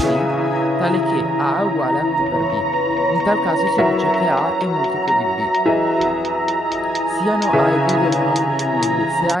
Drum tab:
HH |-----x-x-x-x---x|---x-x-x-x-x---x|---x-x-x-x-x---x|---x-x-x-x-x---x|

HH |---x-x-x-x-x---x|